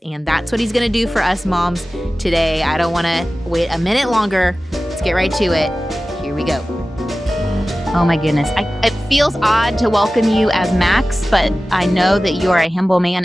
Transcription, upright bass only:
0.27 0.83 A#1 medium
0.86 1.43 F1 medium
1.45 2.02 F1 medium
2.05 2.61 E1 medium
2.64 2.92 D#2 medium
2.94 3.22 E2 medium
3.23 3.80 A#1 medium
3.83 4.39 G#1 medium
4.42 4.70 D#2 medium
4.72 4.99 B1 medium
5.01 5.45 A#1 medium
5.49 5.60 F2 medium
5.61 6.05 F1 medium
6.09 muted upright bass stroke soft
6.19 6.47 D2 medium
6.49 6.77 D#2 medium
6.79 7.23 A#1 medium
7.26 7.37 G#1 medium
7.38 7.66 G1 medium
7.67 7.95 F1 medium
7.97 8.41 A#1 medium
8.45 8.56 G1 medium
8.57 9.13 G#1 medium
9.15 9.71 C#2 medium
9.74 10.31 D#2 medium
10.34 10.70 A#1 medium
10.73 10.82 D2 medium
10.83 10.91 G1 medium
10.92 11.49 F1 medium
11.51 11.96 C2 medium
11.99 muted upright bass stroke soft
12.11 12.38 A#1 medium
12.40 12.65 F2 medium

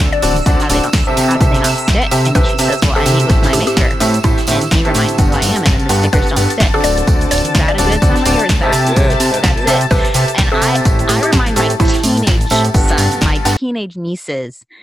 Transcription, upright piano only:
0.00 0.20 D3 medium
0.00 0.20 C4 medium
0.00 0.20 F#4 medium
0.00 0.20 A4 medium
0.00 0.20 D5 medium
0.22 0.35 D3 medium
0.22 0.35 C4 medium
0.22 0.35 F#4 medium
0.22 0.35 A4 medium
0.22 0.35 D5 medium
0.46 0.58 D3 loud
0.46 0.58 C4 medium
0.46 0.58 F#4 medium
0.46 0.58 A4 medium
0.46 0.58 D5 loud
0.70 0.82 D3 medium
0.70 0.82 C4 medium
0.70 0.82 F#4 medium
0.70 0.82 A4 medium
0.70 0.82 D5 medium
1.07 1.38 C3 medium
1.07 1.38 C4 medium
1.07 1.38 G4 medium
1.07 1.38 A4 medium
1.07 1.38 E5 medium
1.41 2.09 C3 medium
1.41 2.09 C4 medium
1.41 2.09 G4 medium
1.41 2.09 A4 medium
1.41 2.09 E5 medium
2.11 2.24 C3 medium
2.11 2.24 C4 medium
2.11 2.24 G4 medium
2.11 2.24 A4 medium
2.11 2.24 E5 medium
2.35 2.47 C3 loud
2.35 2.47 C4 medium
2.35 2.47 G4 medium
2.35 2.47 A4 medium
2.35 2.47 E5 loud
2.59 2.71 C3 medium
2.59 2.71 C4 medium
2.59 2.71 G4 medium
2.59 2.71 A4 medium
2.59 2.71 E5 medium
2.96 3.27 C3 medium
2.96 3.27 C4 medium
2.96 3.27 G4 medium
2.96 3.27 A4 medium
2.96 3.27 E5 medium
3.29 3.98 A2 medium
3.29 3.98 C4 medium
3.29 3.98 G4 medium
3.29 3.98 A4 medium
3.29 3.98 E5 medium
4.00 4.13 A2 medium
4.00 4.12 C4 medium
4.00 4.12 G4 medium
4.00 4.12 A4 medium
4.00 4.13 E5 medium
4.24 4.36 A2 loud
4.24 4.36 C4 medium
4.24 4.36 G4 medium
4.24 4.36 A4 medium
4.24 4.36 E5 loud
4.48 4.60 A2 medium
4.48 4.60 C4 medium
4.48 4.60 G4 medium
4.48 4.60 A4 medium
4.48 4.60 E5 medium
4.85 5.16 A2 medium
4.85 5.16 C4 medium
4.85 5.16 G4 medium
4.85 5.16 A4 medium
4.85 5.16 E5 medium
5.18 5.87 G2 medium
5.18 5.87 B3 medium
5.18 5.87 G4 medium
5.18 5.87 A4 medium
5.18 5.87 F#5 medium
5.89 6.01 G2 medium
5.89 6.01 B3 medium
5.89 6.01 G4 medium
5.89 6.01 A4 medium
5.89 6.01 F#5 medium
6.13 6.25 G2 loud
6.13 6.25 B3 medium
6.13 6.25 G4 medium
6.13 6.25 A4 medium
6.13 6.25 F#5 loud
6.37 6.49 G2 medium
6.37 6.49 B3 medium
6.37 6.49 G4 medium
6.37 6.49 A4 medium
6.37 6.49 F#5 medium
6.74 7.05 D3 medium
6.74 7.05 C4 medium
6.74 7.05 F#4 medium
6.74 7.05 A4 medium
6.74 7.05 D5 medium
7.07 7.76 D3 medium
7.07 7.76 C4 medium
7.07 7.76 F#4 medium
7.07 7.76 A4 medium
7.07 7.76 D5 medium
7.78 7.90 D3 medium
7.78 7.90 C4 medium
7.78 7.90 F#4 medium
7.78 7.90 A4 medium
7.78 7.90 D5 medium
8.02 8.14 D3 loud
8.02 8.14 C4 loud
8.02 8.14 F#4 medium
8.02 8.14 A4 medium
8.02 8.14 D5 loud
8.26 8.38 D3 medium
8.26 8.38 C4 medium
8.26 8.38 F#4 medium
8.26 8.38 A4 medium
8.26 8.38 D5 medium
8.63 8.94 C3 medium
8.63 8.94 C4 medium
8.63 8.94 G4 medium
8.63 8.94 A4 medium
8.63 8.94 E5 medium
8.96 9.65 C3 medium
8.96 9.65 C4 medium
8.96 9.65 G4 medium
8.96 9.65 A4 medium
8.96 9.65 E5 medium
9.67 9.79 C3 medium
9.67 9.79 C4 medium
9.67 9.79 G4 medium
9.67 9.79 A4 medium
9.67 9.79 E5 medium
9.91 10.03 C3 loud
9.91 10.03 C4 medium
9.91 10.03 G4 medium
9.91 10.03 A4 medium
9.91 10.03 E5 loud
10.15 10.27 C3 medium
10.15 10.27 C4 medium
10.15 10.27 G4 medium
10.15 10.27 A4 medium
10.15 10.27 E5 medium
10.52 10.83 C3 medium
10.52 10.83 C4 medium
10.52 10.83 G4 medium
10.52 10.83 A4 medium
10.52 10.83 E5 medium
10.85 11.54 A2 medium
10.85 11.54 C4 medium
10.85 11.54 G4 medium
10.85 11.54 A4 medium
10.85 11.54 E5 medium
11.56 11.68 A2 medium
11.56 11.68 C4 medium
11.56 11.68 G4 medium
11.56 11.68 A4 medium
11.56 11.68 E5 medium
11.80 11.92 A2 loud
11.80 11.92 C4 medium
11.80 11.92 G4 medium
11.80 11.92 A4 medium
11.80 11.92 E5 loud
12.51 12.63 C4 medium
12.51 12.63 G4 medium
12.51 12.63 A4 medium
12.51 12.63 E5 loud
12.74 13.43 G2 medium
12.74 13.43 B3 medium
12.74 13.43 G4 medium
12.74 13.43 A4 medium
12.74 13.43 F#5 medium
13.45 13.57 G2 medium
13.45 13.57 B3 medium
13.45 13.57 G4 medium
13.45 13.57 A4 medium
13.45 13.57 F#5 medium

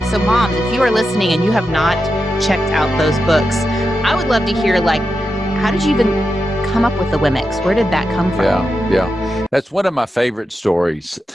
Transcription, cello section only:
0.00 1.38 F#3 medium
2.08 2.75 G3 medium
2.78 3.14 C4 medium
3.14 4.56 A#3 medium
4.56 5.26 A3 medium
5.27 7.03 G3 medium
7.74 8.40 F#3 soft
8.44 8.80 B3 medium
8.80 9.46 A3 soft

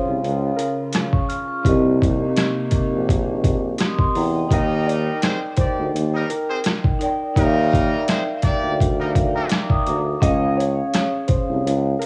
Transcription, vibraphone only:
0.00 0.15 C#4 medium
0.00 0.15 G#4 medium
0.00 0.16 C#5 medium
0.00 0.17 F5 loud
1.13 1.28 C#6 medium
1.29 1.47 C#6 medium
1.29 1.48 F6 medium
1.48 1.82 C#6 medium
1.63 3.00 C4 medium
1.63 3.01 G4 medium
1.63 3.02 A#4 medium
1.68 3.03 D#5 medium
3.79 3.98 C6 medium
3.79 3.98 D#6 medium
3.99 4.14 C6 medium
4.16 4.34 G5 medium
4.16 4.34 A#5 medium
4.35 4.69 D#5 medium
4.35 4.52 G5 medium
4.49 5.86 D#4 medium
4.49 5.87 A#4 medium
4.54 5.88 G5 loud
6.99 7.33 D#4 medium
6.99 7.34 A#4 medium
6.99 7.36 D5 medium
7.04 7.36 G5 medium
7.34 8.71 D#4 medium
7.34 8.72 A#4 medium
7.34 8.73 D5 medium
7.39 7.45 E5 medium
7.45 8.77 F5 loud
9.35 9.50 G5 medium
9.35 9.50 A#5 medium
9.51 9.70 A#5 medium
9.51 9.69 D6 medium
9.71 9.86 D#6 medium
9.87 10.06 A#5 medium
9.87 10.05 D6 medium
10.06 10.40 D#6 medium
10.20 11.58 C#4 medium
10.20 11.58 G#4 medium
10.20 11.59 C#5 medium
10.25 11.60 F5 loud

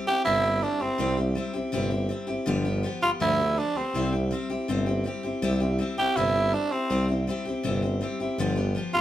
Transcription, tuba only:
0.26 0.65 G1 medium
0.80 0.88 G1 medium
0.99 1.38 C2 medium
1.54 1.62 C2 medium
1.73 2.12 G1 medium
2.28 2.36 G1 medium
2.47 2.86 G1 medium
3.02 3.10 G1 medium
3.20 3.59 D2 medium
3.76 3.83 D2 medium
3.94 4.33 C2 loud
4.49 4.57 C2 medium
4.68 5.07 G1 medium
5.24 5.31 G1 medium
5.42 5.81 C2 loud
5.97 6.05 C2 medium
6.16 6.55 G1 medium
6.90 7.29 C2 medium
7.45 7.53 C2 medium
7.64 8.02 G1 medium
8.19 8.26 G1 medium
8.38 8.76 G1 medium
8.93 9.00 G1 medium

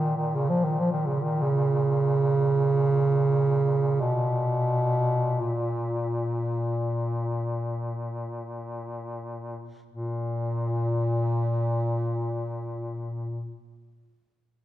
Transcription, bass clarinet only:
0.00 0.15 D#3 medium
0.18 0.37 D#3 medium
0.35 0.51 C#3 medium
0.50 0.66 F3 medium
0.64 0.81 D#3 medium
0.80 0.92 F3 medium
0.92 1.08 D#3 medium
1.06 1.24 C#3 medium
1.22 1.44 D#3 medium
1.42 4.02 C#3 medium
4.01 5.42 B2 medium
5.41 8.46 A#2 medium
9.90 13.59 A#2 medium

